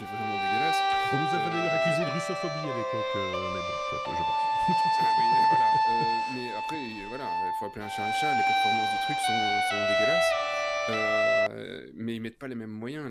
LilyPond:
\new Staff \with { instrumentName = "Violin" } { \time 4/4 \key g \major \tempo 4 = 64 <g' g''>4. e''8 \tuplet 3/2 { d''4 c''8~ c''8 d''4 } | a''2.~ a''8 r8 | g''4. fis''8 \tuplet 3/2 { e''4 d''8~ d''8 e''4 } | }